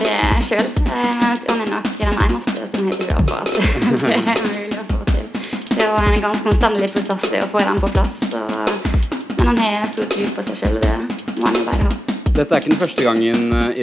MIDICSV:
0, 0, Header, 1, 2, 480
1, 0, Start_track
1, 0, Tempo, 359281
1, 1023, Time_signature, 4, 2, 24, 8
1, 18274, End_track
2, 0, Start_track
2, 0, Title_t, "Drums"
2, 65, Note_on_c, 9, 38, 112
2, 65, Note_on_c, 9, 42, 75
2, 198, Note_off_c, 9, 38, 0
2, 198, Note_off_c, 9, 42, 0
2, 301, Note_on_c, 9, 36, 58
2, 304, Note_on_c, 9, 40, 51
2, 364, Note_on_c, 9, 42, 63
2, 421, Note_off_c, 9, 36, 0
2, 421, Note_on_c, 9, 36, 106
2, 438, Note_off_c, 9, 40, 0
2, 498, Note_off_c, 9, 42, 0
2, 545, Note_on_c, 9, 40, 54
2, 545, Note_on_c, 9, 42, 78
2, 555, Note_off_c, 9, 36, 0
2, 678, Note_off_c, 9, 40, 0
2, 678, Note_off_c, 9, 42, 0
2, 787, Note_on_c, 9, 40, 75
2, 787, Note_on_c, 9, 42, 33
2, 921, Note_off_c, 9, 40, 0
2, 921, Note_off_c, 9, 42, 0
2, 1022, Note_on_c, 9, 36, 114
2, 1028, Note_on_c, 9, 42, 77
2, 1147, Note_on_c, 9, 40, 56
2, 1156, Note_off_c, 9, 36, 0
2, 1161, Note_off_c, 9, 42, 0
2, 1281, Note_off_c, 9, 40, 0
2, 1386, Note_on_c, 9, 40, 60
2, 1505, Note_on_c, 9, 42, 73
2, 1520, Note_off_c, 9, 40, 0
2, 1626, Note_on_c, 9, 40, 82
2, 1639, Note_off_c, 9, 42, 0
2, 1749, Note_on_c, 9, 42, 49
2, 1760, Note_off_c, 9, 40, 0
2, 1807, Note_off_c, 9, 42, 0
2, 1807, Note_on_c, 9, 42, 63
2, 1940, Note_off_c, 9, 42, 0
2, 1987, Note_on_c, 9, 38, 108
2, 1987, Note_on_c, 9, 40, 54
2, 1987, Note_on_c, 9, 42, 75
2, 2121, Note_off_c, 9, 38, 0
2, 2121, Note_off_c, 9, 40, 0
2, 2121, Note_off_c, 9, 42, 0
2, 2228, Note_on_c, 9, 40, 55
2, 2228, Note_on_c, 9, 42, 63
2, 2362, Note_off_c, 9, 40, 0
2, 2362, Note_off_c, 9, 42, 0
2, 2468, Note_on_c, 9, 40, 83
2, 2468, Note_on_c, 9, 42, 80
2, 2601, Note_off_c, 9, 40, 0
2, 2601, Note_off_c, 9, 42, 0
2, 2703, Note_on_c, 9, 36, 61
2, 2709, Note_on_c, 9, 42, 34
2, 2829, Note_on_c, 9, 40, 53
2, 2837, Note_off_c, 9, 36, 0
2, 2843, Note_off_c, 9, 42, 0
2, 2944, Note_on_c, 9, 36, 115
2, 2945, Note_on_c, 9, 42, 81
2, 2962, Note_off_c, 9, 40, 0
2, 3063, Note_on_c, 9, 40, 55
2, 3077, Note_off_c, 9, 36, 0
2, 3079, Note_off_c, 9, 42, 0
2, 3197, Note_off_c, 9, 40, 0
2, 3304, Note_on_c, 9, 40, 87
2, 3419, Note_on_c, 9, 42, 79
2, 3437, Note_off_c, 9, 40, 0
2, 3553, Note_off_c, 9, 42, 0
2, 3661, Note_on_c, 9, 40, 57
2, 3661, Note_on_c, 9, 42, 49
2, 3720, Note_off_c, 9, 42, 0
2, 3720, Note_on_c, 9, 42, 67
2, 3794, Note_off_c, 9, 40, 0
2, 3854, Note_off_c, 9, 42, 0
2, 3900, Note_on_c, 9, 38, 63
2, 3900, Note_on_c, 9, 42, 77
2, 4022, Note_off_c, 9, 38, 0
2, 4022, Note_on_c, 9, 38, 57
2, 4033, Note_off_c, 9, 42, 0
2, 4141, Note_on_c, 9, 42, 63
2, 4143, Note_on_c, 9, 36, 61
2, 4155, Note_off_c, 9, 38, 0
2, 4261, Note_on_c, 9, 47, 71
2, 4264, Note_off_c, 9, 36, 0
2, 4264, Note_on_c, 9, 36, 105
2, 4274, Note_off_c, 9, 42, 0
2, 4380, Note_on_c, 9, 38, 85
2, 4380, Note_on_c, 9, 42, 84
2, 4395, Note_off_c, 9, 47, 0
2, 4397, Note_off_c, 9, 36, 0
2, 4513, Note_off_c, 9, 38, 0
2, 4513, Note_off_c, 9, 42, 0
2, 4623, Note_on_c, 9, 38, 91
2, 4623, Note_on_c, 9, 42, 33
2, 4664, Note_off_c, 9, 38, 0
2, 4664, Note_on_c, 9, 38, 70
2, 4705, Note_off_c, 9, 38, 0
2, 4705, Note_on_c, 9, 38, 60
2, 4741, Note_off_c, 9, 38, 0
2, 4741, Note_on_c, 9, 38, 90
2, 4757, Note_off_c, 9, 42, 0
2, 4863, Note_on_c, 9, 36, 121
2, 4863, Note_on_c, 9, 40, 56
2, 4863, Note_on_c, 9, 42, 85
2, 4875, Note_off_c, 9, 38, 0
2, 4996, Note_off_c, 9, 40, 0
2, 4996, Note_off_c, 9, 42, 0
2, 4997, Note_off_c, 9, 36, 0
2, 5102, Note_on_c, 9, 40, 82
2, 5235, Note_off_c, 9, 40, 0
2, 5341, Note_on_c, 9, 42, 79
2, 5459, Note_on_c, 9, 40, 56
2, 5475, Note_off_c, 9, 42, 0
2, 5582, Note_on_c, 9, 42, 52
2, 5592, Note_off_c, 9, 40, 0
2, 5642, Note_off_c, 9, 42, 0
2, 5642, Note_on_c, 9, 42, 70
2, 5702, Note_on_c, 9, 40, 60
2, 5776, Note_off_c, 9, 42, 0
2, 5823, Note_on_c, 9, 38, 115
2, 5823, Note_on_c, 9, 42, 86
2, 5836, Note_off_c, 9, 40, 0
2, 5941, Note_on_c, 9, 40, 87
2, 5956, Note_off_c, 9, 38, 0
2, 5956, Note_off_c, 9, 42, 0
2, 6058, Note_on_c, 9, 42, 67
2, 6075, Note_off_c, 9, 40, 0
2, 6192, Note_off_c, 9, 42, 0
2, 6298, Note_on_c, 9, 40, 57
2, 6298, Note_on_c, 9, 42, 85
2, 6432, Note_off_c, 9, 40, 0
2, 6432, Note_off_c, 9, 42, 0
2, 6539, Note_on_c, 9, 40, 53
2, 6539, Note_on_c, 9, 42, 37
2, 6541, Note_on_c, 9, 36, 60
2, 6673, Note_off_c, 9, 40, 0
2, 6673, Note_off_c, 9, 42, 0
2, 6675, Note_off_c, 9, 36, 0
2, 6778, Note_on_c, 9, 40, 78
2, 6778, Note_on_c, 9, 42, 81
2, 6781, Note_on_c, 9, 36, 127
2, 6912, Note_off_c, 9, 40, 0
2, 6912, Note_off_c, 9, 42, 0
2, 6915, Note_off_c, 9, 36, 0
2, 7143, Note_on_c, 9, 40, 54
2, 7264, Note_on_c, 9, 42, 81
2, 7276, Note_off_c, 9, 40, 0
2, 7386, Note_on_c, 9, 40, 56
2, 7397, Note_off_c, 9, 42, 0
2, 7504, Note_on_c, 9, 42, 51
2, 7519, Note_off_c, 9, 40, 0
2, 7569, Note_off_c, 9, 42, 0
2, 7569, Note_on_c, 9, 42, 70
2, 7628, Note_on_c, 9, 40, 93
2, 7703, Note_off_c, 9, 42, 0
2, 7747, Note_on_c, 9, 38, 122
2, 7747, Note_on_c, 9, 42, 84
2, 7762, Note_off_c, 9, 40, 0
2, 7880, Note_off_c, 9, 38, 0
2, 7880, Note_off_c, 9, 42, 0
2, 7982, Note_on_c, 9, 36, 66
2, 7990, Note_on_c, 9, 40, 50
2, 7990, Note_on_c, 9, 42, 69
2, 8103, Note_off_c, 9, 36, 0
2, 8103, Note_on_c, 9, 36, 115
2, 8124, Note_off_c, 9, 40, 0
2, 8124, Note_off_c, 9, 42, 0
2, 8229, Note_on_c, 9, 40, 55
2, 8229, Note_on_c, 9, 42, 89
2, 8236, Note_off_c, 9, 36, 0
2, 8362, Note_off_c, 9, 40, 0
2, 8362, Note_off_c, 9, 42, 0
2, 8469, Note_on_c, 9, 40, 76
2, 8469, Note_on_c, 9, 42, 38
2, 8602, Note_off_c, 9, 40, 0
2, 8602, Note_off_c, 9, 42, 0
2, 8702, Note_on_c, 9, 36, 127
2, 8710, Note_on_c, 9, 42, 84
2, 8828, Note_on_c, 9, 40, 55
2, 8836, Note_off_c, 9, 36, 0
2, 8844, Note_off_c, 9, 42, 0
2, 8962, Note_off_c, 9, 40, 0
2, 9068, Note_on_c, 9, 40, 53
2, 9184, Note_on_c, 9, 42, 79
2, 9201, Note_off_c, 9, 40, 0
2, 9303, Note_on_c, 9, 40, 78
2, 9318, Note_off_c, 9, 42, 0
2, 9425, Note_on_c, 9, 42, 50
2, 9437, Note_off_c, 9, 40, 0
2, 9488, Note_off_c, 9, 42, 0
2, 9488, Note_on_c, 9, 42, 67
2, 9621, Note_off_c, 9, 42, 0
2, 9665, Note_on_c, 9, 38, 127
2, 9665, Note_on_c, 9, 40, 49
2, 9665, Note_on_c, 9, 42, 78
2, 9799, Note_off_c, 9, 38, 0
2, 9799, Note_off_c, 9, 40, 0
2, 9799, Note_off_c, 9, 42, 0
2, 9904, Note_on_c, 9, 40, 52
2, 9904, Note_on_c, 9, 42, 65
2, 10038, Note_off_c, 9, 40, 0
2, 10038, Note_off_c, 9, 42, 0
2, 10144, Note_on_c, 9, 40, 78
2, 10144, Note_on_c, 9, 42, 85
2, 10278, Note_off_c, 9, 40, 0
2, 10278, Note_off_c, 9, 42, 0
2, 10381, Note_on_c, 9, 36, 69
2, 10387, Note_on_c, 9, 42, 36
2, 10507, Note_on_c, 9, 40, 52
2, 10514, Note_off_c, 9, 36, 0
2, 10521, Note_off_c, 9, 42, 0
2, 10620, Note_on_c, 9, 36, 124
2, 10625, Note_on_c, 9, 42, 78
2, 10640, Note_off_c, 9, 40, 0
2, 10744, Note_on_c, 9, 40, 51
2, 10753, Note_off_c, 9, 36, 0
2, 10758, Note_off_c, 9, 42, 0
2, 10878, Note_off_c, 9, 40, 0
2, 10983, Note_on_c, 9, 40, 79
2, 11105, Note_on_c, 9, 42, 79
2, 11116, Note_off_c, 9, 40, 0
2, 11238, Note_off_c, 9, 42, 0
2, 11343, Note_on_c, 9, 40, 52
2, 11402, Note_on_c, 9, 42, 65
2, 11477, Note_off_c, 9, 40, 0
2, 11535, Note_off_c, 9, 42, 0
2, 11584, Note_on_c, 9, 38, 123
2, 11584, Note_on_c, 9, 40, 48
2, 11584, Note_on_c, 9, 42, 79
2, 11717, Note_off_c, 9, 38, 0
2, 11717, Note_off_c, 9, 40, 0
2, 11717, Note_off_c, 9, 42, 0
2, 11821, Note_on_c, 9, 36, 66
2, 11825, Note_on_c, 9, 40, 73
2, 11825, Note_on_c, 9, 42, 64
2, 11941, Note_off_c, 9, 36, 0
2, 11941, Note_on_c, 9, 36, 119
2, 11958, Note_off_c, 9, 40, 0
2, 11958, Note_off_c, 9, 42, 0
2, 12060, Note_on_c, 9, 42, 77
2, 12075, Note_off_c, 9, 36, 0
2, 12180, Note_on_c, 9, 40, 52
2, 12193, Note_off_c, 9, 42, 0
2, 12300, Note_on_c, 9, 42, 32
2, 12314, Note_off_c, 9, 40, 0
2, 12422, Note_on_c, 9, 40, 52
2, 12433, Note_off_c, 9, 42, 0
2, 12542, Note_off_c, 9, 40, 0
2, 12542, Note_on_c, 9, 36, 127
2, 12542, Note_on_c, 9, 40, 48
2, 12542, Note_on_c, 9, 42, 78
2, 12675, Note_off_c, 9, 40, 0
2, 12675, Note_off_c, 9, 42, 0
2, 12676, Note_off_c, 9, 36, 0
2, 12785, Note_on_c, 9, 40, 75
2, 12918, Note_off_c, 9, 40, 0
2, 13024, Note_on_c, 9, 42, 78
2, 13145, Note_on_c, 9, 40, 53
2, 13157, Note_off_c, 9, 42, 0
2, 13263, Note_on_c, 9, 42, 46
2, 13278, Note_off_c, 9, 40, 0
2, 13323, Note_off_c, 9, 42, 0
2, 13323, Note_on_c, 9, 42, 59
2, 13382, Note_on_c, 9, 40, 54
2, 13456, Note_off_c, 9, 42, 0
2, 13503, Note_on_c, 9, 38, 116
2, 13503, Note_on_c, 9, 42, 76
2, 13515, Note_off_c, 9, 40, 0
2, 13629, Note_on_c, 9, 40, 36
2, 13637, Note_off_c, 9, 38, 0
2, 13637, Note_off_c, 9, 42, 0
2, 13655, Note_off_c, 9, 40, 0
2, 13655, Note_on_c, 9, 40, 45
2, 13684, Note_off_c, 9, 40, 0
2, 13684, Note_on_c, 9, 40, 57
2, 13715, Note_off_c, 9, 40, 0
2, 13715, Note_on_c, 9, 40, 61
2, 13743, Note_on_c, 9, 42, 63
2, 13849, Note_off_c, 9, 40, 0
2, 13877, Note_off_c, 9, 42, 0
2, 13986, Note_on_c, 9, 40, 52
2, 13986, Note_on_c, 9, 42, 81
2, 14120, Note_off_c, 9, 40, 0
2, 14120, Note_off_c, 9, 42, 0
2, 14223, Note_on_c, 9, 36, 62
2, 14227, Note_on_c, 9, 40, 48
2, 14227, Note_on_c, 9, 42, 32
2, 14357, Note_off_c, 9, 36, 0
2, 14360, Note_off_c, 9, 40, 0
2, 14360, Note_off_c, 9, 42, 0
2, 14463, Note_on_c, 9, 36, 124
2, 14466, Note_on_c, 9, 40, 80
2, 14466, Note_on_c, 9, 42, 76
2, 14597, Note_off_c, 9, 36, 0
2, 14599, Note_off_c, 9, 40, 0
2, 14599, Note_off_c, 9, 42, 0
2, 14827, Note_on_c, 9, 40, 56
2, 14944, Note_on_c, 9, 42, 75
2, 14961, Note_off_c, 9, 40, 0
2, 15068, Note_on_c, 9, 40, 57
2, 15078, Note_off_c, 9, 42, 0
2, 15187, Note_on_c, 9, 42, 49
2, 15201, Note_off_c, 9, 40, 0
2, 15247, Note_off_c, 9, 42, 0
2, 15247, Note_on_c, 9, 42, 64
2, 15308, Note_on_c, 9, 40, 83
2, 15381, Note_off_c, 9, 42, 0
2, 15429, Note_on_c, 9, 38, 117
2, 15429, Note_on_c, 9, 42, 76
2, 15441, Note_off_c, 9, 40, 0
2, 15562, Note_off_c, 9, 38, 0
2, 15562, Note_off_c, 9, 42, 0
2, 15661, Note_on_c, 9, 36, 61
2, 15667, Note_on_c, 9, 40, 52
2, 15667, Note_on_c, 9, 42, 61
2, 15782, Note_off_c, 9, 36, 0
2, 15782, Note_on_c, 9, 36, 110
2, 15801, Note_off_c, 9, 40, 0
2, 15801, Note_off_c, 9, 42, 0
2, 15906, Note_on_c, 9, 40, 56
2, 15906, Note_on_c, 9, 42, 79
2, 15915, Note_off_c, 9, 36, 0
2, 16039, Note_off_c, 9, 40, 0
2, 16039, Note_off_c, 9, 42, 0
2, 16145, Note_on_c, 9, 40, 74
2, 16145, Note_on_c, 9, 42, 33
2, 16279, Note_off_c, 9, 40, 0
2, 16279, Note_off_c, 9, 42, 0
2, 16380, Note_on_c, 9, 36, 111
2, 16384, Note_on_c, 9, 42, 78
2, 16502, Note_on_c, 9, 40, 53
2, 16514, Note_off_c, 9, 36, 0
2, 16518, Note_off_c, 9, 42, 0
2, 16635, Note_off_c, 9, 40, 0
2, 16743, Note_on_c, 9, 40, 55
2, 16859, Note_on_c, 9, 42, 81
2, 16876, Note_off_c, 9, 40, 0
2, 16980, Note_on_c, 9, 40, 84
2, 16992, Note_off_c, 9, 42, 0
2, 17099, Note_on_c, 9, 42, 49
2, 17113, Note_off_c, 9, 40, 0
2, 17158, Note_off_c, 9, 42, 0
2, 17158, Note_on_c, 9, 42, 65
2, 17291, Note_off_c, 9, 42, 0
2, 17340, Note_on_c, 9, 38, 112
2, 17340, Note_on_c, 9, 40, 52
2, 17340, Note_on_c, 9, 42, 76
2, 17474, Note_off_c, 9, 38, 0
2, 17474, Note_off_c, 9, 40, 0
2, 17474, Note_off_c, 9, 42, 0
2, 17579, Note_on_c, 9, 40, 53
2, 17579, Note_on_c, 9, 42, 63
2, 17713, Note_off_c, 9, 40, 0
2, 17713, Note_off_c, 9, 42, 0
2, 17819, Note_on_c, 9, 40, 85
2, 17819, Note_on_c, 9, 42, 80
2, 17953, Note_off_c, 9, 40, 0
2, 17953, Note_off_c, 9, 42, 0
2, 18060, Note_on_c, 9, 36, 60
2, 18060, Note_on_c, 9, 42, 36
2, 18180, Note_on_c, 9, 40, 52
2, 18193, Note_off_c, 9, 36, 0
2, 18193, Note_off_c, 9, 42, 0
2, 18274, Note_off_c, 9, 40, 0
2, 18274, End_track
0, 0, End_of_file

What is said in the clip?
det sjøl. Han er nok den eneste som har trua på at det er mulig å få til. Det var en ganske omstendelig prosess det å få den på plass. Og, men han har stor tro på seg sjøl, og det må han jo bare ha. Dette er ikke den første gangen eh,